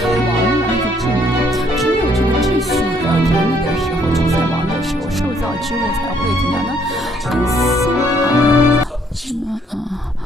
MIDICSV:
0, 0, Header, 1, 11, 480
1, 0, Start_track
1, 0, Key_signature, 2, "minor"
1, 0, Tempo, 329852
1, 47, Time_signature, 3, 2, 24, 8
1, 6289, Tempo, 367197
1, 10129, Tempo, 340716
1, 12347, End_track
2, 0, Start_track
2, 0, Title_t, "Flute"
2, 0, Program_c, 0, 73
2, 10108, Note_on_c, 0, 90, 55
2, 12347, Note_off_c, 0, 90, 0
2, 12347, End_track
3, 0, Start_track
3, 0, Title_t, "Oboe"
3, 0, Program_c, 1, 68
3, 10114, Note_on_c, 1, 86, 51
3, 12347, Note_off_c, 1, 86, 0
3, 12347, End_track
4, 0, Start_track
4, 0, Title_t, "Violin section"
4, 0, Program_c, 2, 48
4, 498, Note_on_c, 2, 78, 49
4, 614, Note_off_c, 2, 78, 0
4, 998, Note_on_c, 2, 78, 47
4, 1114, Note_off_c, 2, 78, 0
4, 1964, Note_on_c, 2, 78, 49
4, 2080, Note_off_c, 2, 78, 0
4, 2455, Note_on_c, 2, 78, 44
4, 2571, Note_off_c, 2, 78, 0
4, 3396, Note_on_c, 2, 78, 42
4, 3512, Note_off_c, 2, 78, 0
4, 3893, Note_on_c, 2, 78, 42
4, 4009, Note_off_c, 2, 78, 0
4, 4851, Note_on_c, 2, 79, 45
4, 4967, Note_off_c, 2, 79, 0
4, 5336, Note_on_c, 2, 79, 41
4, 5452, Note_off_c, 2, 79, 0
4, 6287, Note_on_c, 2, 79, 41
4, 6392, Note_off_c, 2, 79, 0
4, 6766, Note_on_c, 2, 79, 37
4, 6871, Note_off_c, 2, 79, 0
4, 7724, Note_on_c, 2, 82, 52
4, 8640, Note_off_c, 2, 82, 0
4, 8688, Note_on_c, 2, 85, 47
4, 9156, Note_off_c, 2, 85, 0
4, 9171, Note_on_c, 2, 82, 48
4, 10134, Note_off_c, 2, 82, 0
4, 10610, Note_on_c, 2, 62, 44
4, 10722, Note_off_c, 2, 62, 0
4, 11102, Note_on_c, 2, 62, 39
4, 11214, Note_off_c, 2, 62, 0
4, 12021, Note_on_c, 2, 62, 42
4, 12134, Note_off_c, 2, 62, 0
4, 12347, End_track
5, 0, Start_track
5, 0, Title_t, "Violin section"
5, 0, Program_c, 3, 48
5, 520, Note_on_c, 3, 73, 45
5, 524, Note_on_c, 3, 76, 49
5, 637, Note_off_c, 3, 73, 0
5, 641, Note_off_c, 3, 76, 0
5, 1014, Note_on_c, 3, 73, 51
5, 1017, Note_on_c, 3, 76, 47
5, 1131, Note_off_c, 3, 73, 0
5, 1133, Note_off_c, 3, 76, 0
5, 1976, Note_on_c, 3, 74, 49
5, 1978, Note_on_c, 3, 71, 48
5, 2092, Note_off_c, 3, 74, 0
5, 2095, Note_off_c, 3, 71, 0
5, 2460, Note_on_c, 3, 71, 45
5, 2460, Note_on_c, 3, 74, 47
5, 2577, Note_off_c, 3, 71, 0
5, 2577, Note_off_c, 3, 74, 0
5, 3406, Note_on_c, 3, 74, 47
5, 3418, Note_on_c, 3, 71, 47
5, 3522, Note_off_c, 3, 74, 0
5, 3534, Note_off_c, 3, 71, 0
5, 3920, Note_on_c, 3, 74, 44
5, 3922, Note_on_c, 3, 71, 48
5, 4037, Note_off_c, 3, 74, 0
5, 4039, Note_off_c, 3, 71, 0
5, 4847, Note_on_c, 3, 71, 46
5, 4853, Note_on_c, 3, 74, 47
5, 4963, Note_off_c, 3, 71, 0
5, 4969, Note_off_c, 3, 74, 0
5, 5324, Note_on_c, 3, 74, 40
5, 5326, Note_on_c, 3, 71, 43
5, 5441, Note_off_c, 3, 74, 0
5, 5442, Note_off_c, 3, 71, 0
5, 6292, Note_on_c, 3, 71, 42
5, 6298, Note_on_c, 3, 74, 41
5, 6397, Note_off_c, 3, 71, 0
5, 6402, Note_off_c, 3, 74, 0
5, 6771, Note_on_c, 3, 74, 38
5, 6773, Note_on_c, 3, 71, 39
5, 6875, Note_off_c, 3, 74, 0
5, 6878, Note_off_c, 3, 71, 0
5, 7707, Note_on_c, 3, 73, 37
5, 7709, Note_on_c, 3, 70, 39
5, 7811, Note_off_c, 3, 73, 0
5, 7813, Note_off_c, 3, 70, 0
5, 8226, Note_on_c, 3, 70, 34
5, 8235, Note_on_c, 3, 73, 34
5, 8330, Note_off_c, 3, 70, 0
5, 8339, Note_off_c, 3, 73, 0
5, 9171, Note_on_c, 3, 70, 35
5, 9173, Note_on_c, 3, 73, 38
5, 9275, Note_off_c, 3, 70, 0
5, 9278, Note_off_c, 3, 73, 0
5, 9646, Note_on_c, 3, 70, 37
5, 9650, Note_on_c, 3, 73, 36
5, 9751, Note_off_c, 3, 70, 0
5, 9755, Note_off_c, 3, 73, 0
5, 10363, Note_on_c, 3, 71, 64
5, 11056, Note_off_c, 3, 71, 0
5, 11110, Note_on_c, 3, 73, 65
5, 11572, Note_off_c, 3, 73, 0
5, 11578, Note_on_c, 3, 74, 72
5, 12289, Note_on_c, 3, 78, 72
5, 12290, Note_off_c, 3, 74, 0
5, 12347, Note_off_c, 3, 78, 0
5, 12347, End_track
6, 0, Start_track
6, 0, Title_t, "Viola section"
6, 0, Program_c, 4, 48
6, 52, Note_on_c, 4, 66, 85
6, 1005, Note_on_c, 4, 64, 76
6, 1022, Note_off_c, 4, 66, 0
6, 1486, Note_off_c, 4, 64, 0
6, 1497, Note_on_c, 4, 66, 80
6, 2453, Note_off_c, 4, 66, 0
6, 2470, Note_on_c, 4, 69, 84
6, 2930, Note_off_c, 4, 69, 0
6, 2932, Note_on_c, 4, 67, 71
6, 3900, Note_on_c, 4, 66, 75
6, 3903, Note_off_c, 4, 67, 0
6, 4362, Note_off_c, 4, 66, 0
6, 4376, Note_on_c, 4, 64, 73
6, 4842, Note_on_c, 4, 67, 75
6, 4852, Note_off_c, 4, 64, 0
6, 5331, Note_off_c, 4, 67, 0
6, 5333, Note_on_c, 4, 66, 67
6, 5791, Note_off_c, 4, 66, 0
6, 5794, Note_on_c, 4, 64, 70
6, 6759, Note_off_c, 4, 64, 0
6, 6766, Note_on_c, 4, 62, 58
6, 7224, Note_off_c, 4, 62, 0
6, 7241, Note_on_c, 4, 62, 62
6, 7700, Note_on_c, 4, 61, 54
6, 7707, Note_off_c, 4, 62, 0
6, 9898, Note_off_c, 4, 61, 0
6, 10120, Note_on_c, 4, 66, 62
6, 11050, Note_off_c, 4, 66, 0
6, 11091, Note_on_c, 4, 64, 59
6, 12347, Note_off_c, 4, 64, 0
6, 12347, End_track
7, 0, Start_track
7, 0, Title_t, "French horn section"
7, 0, Program_c, 5, 60
7, 528, Note_on_c, 5, 64, 46
7, 542, Note_on_c, 5, 61, 47
7, 706, Note_off_c, 5, 64, 0
7, 717, Note_off_c, 5, 61, 0
7, 1009, Note_on_c, 5, 64, 46
7, 1011, Note_on_c, 5, 61, 48
7, 1183, Note_off_c, 5, 64, 0
7, 1184, Note_off_c, 5, 61, 0
7, 1997, Note_on_c, 5, 62, 49
7, 1998, Note_on_c, 5, 59, 45
7, 2171, Note_off_c, 5, 62, 0
7, 2172, Note_off_c, 5, 59, 0
7, 2459, Note_on_c, 5, 59, 47
7, 2470, Note_on_c, 5, 62, 46
7, 2632, Note_off_c, 5, 59, 0
7, 2641, Note_off_c, 5, 62, 0
7, 3390, Note_on_c, 5, 62, 46
7, 3398, Note_on_c, 5, 59, 43
7, 3574, Note_off_c, 5, 62, 0
7, 3580, Note_off_c, 5, 59, 0
7, 3906, Note_on_c, 5, 62, 45
7, 3909, Note_on_c, 5, 59, 44
7, 4076, Note_off_c, 5, 62, 0
7, 4078, Note_off_c, 5, 59, 0
7, 4843, Note_on_c, 5, 62, 47
7, 4853, Note_on_c, 5, 59, 43
7, 5020, Note_off_c, 5, 62, 0
7, 5028, Note_off_c, 5, 59, 0
7, 5322, Note_on_c, 5, 62, 43
7, 5337, Note_on_c, 5, 59, 43
7, 5494, Note_off_c, 5, 62, 0
7, 5505, Note_off_c, 5, 59, 0
7, 6271, Note_on_c, 5, 59, 37
7, 6272, Note_on_c, 5, 62, 38
7, 6447, Note_off_c, 5, 59, 0
7, 6448, Note_off_c, 5, 62, 0
7, 6746, Note_on_c, 5, 62, 42
7, 6755, Note_on_c, 5, 59, 38
7, 6920, Note_off_c, 5, 62, 0
7, 6927, Note_off_c, 5, 59, 0
7, 7681, Note_on_c, 5, 58, 36
7, 7683, Note_on_c, 5, 61, 38
7, 7870, Note_off_c, 5, 58, 0
7, 7872, Note_off_c, 5, 61, 0
7, 8178, Note_on_c, 5, 58, 37
7, 8186, Note_on_c, 5, 61, 36
7, 8357, Note_off_c, 5, 58, 0
7, 8363, Note_off_c, 5, 61, 0
7, 9140, Note_on_c, 5, 61, 36
7, 9144, Note_on_c, 5, 58, 33
7, 9324, Note_off_c, 5, 61, 0
7, 9328, Note_off_c, 5, 58, 0
7, 9643, Note_on_c, 5, 61, 37
7, 9646, Note_on_c, 5, 58, 34
7, 9819, Note_off_c, 5, 61, 0
7, 9821, Note_off_c, 5, 58, 0
7, 10373, Note_on_c, 5, 59, 50
7, 11061, Note_off_c, 5, 59, 0
7, 11110, Note_on_c, 5, 61, 55
7, 11562, Note_on_c, 5, 62, 60
7, 11572, Note_off_c, 5, 61, 0
7, 12259, Note_on_c, 5, 66, 63
7, 12268, Note_off_c, 5, 62, 0
7, 12347, Note_off_c, 5, 66, 0
7, 12347, End_track
8, 0, Start_track
8, 0, Title_t, "Bassoon"
8, 0, Program_c, 6, 70
8, 10113, Note_on_c, 6, 54, 50
8, 12347, Note_off_c, 6, 54, 0
8, 12347, End_track
9, 0, Start_track
9, 0, Title_t, "Timpani"
9, 0, Program_c, 7, 47
9, 10118, Note_on_c, 7, 47, 60
9, 10813, Note_off_c, 7, 47, 0
9, 12347, End_track
10, 0, Start_track
10, 0, Title_t, "Cello section"
10, 0, Program_c, 8, 48
10, 41, Note_on_c, 8, 46, 56
10, 436, Note_off_c, 8, 46, 0
10, 1490, Note_on_c, 8, 47, 59
10, 1889, Note_off_c, 8, 47, 0
10, 2944, Note_on_c, 8, 47, 60
10, 3333, Note_off_c, 8, 47, 0
10, 4381, Note_on_c, 8, 40, 59
10, 4772, Note_off_c, 8, 40, 0
10, 5800, Note_on_c, 8, 40, 53
10, 6202, Note_off_c, 8, 40, 0
10, 7234, Note_on_c, 8, 42, 48
10, 7629, Note_off_c, 8, 42, 0
10, 8675, Note_on_c, 8, 42, 46
10, 9076, Note_off_c, 8, 42, 0
10, 10126, Note_on_c, 8, 47, 49
10, 10536, Note_off_c, 8, 47, 0
10, 11561, Note_on_c, 8, 47, 58
10, 11953, Note_off_c, 8, 47, 0
10, 12347, End_track
11, 0, Start_track
11, 0, Title_t, "Double bass section"
11, 0, Program_c, 10, 48
11, 39, Note_on_c, 10, 34, 57
11, 435, Note_off_c, 10, 34, 0
11, 1487, Note_on_c, 10, 35, 55
11, 1887, Note_off_c, 10, 35, 0
11, 2929, Note_on_c, 10, 35, 56
11, 3325, Note_off_c, 10, 35, 0
11, 4370, Note_on_c, 10, 28, 51
11, 4767, Note_off_c, 10, 28, 0
11, 5803, Note_on_c, 10, 28, 52
11, 6204, Note_off_c, 10, 28, 0
11, 7222, Note_on_c, 10, 30, 44
11, 7623, Note_off_c, 10, 30, 0
11, 8675, Note_on_c, 10, 30, 43
11, 9076, Note_off_c, 10, 30, 0
11, 10112, Note_on_c, 10, 35, 52
11, 10528, Note_off_c, 10, 35, 0
11, 11559, Note_on_c, 10, 35, 48
11, 11953, Note_off_c, 10, 35, 0
11, 12347, End_track
0, 0, End_of_file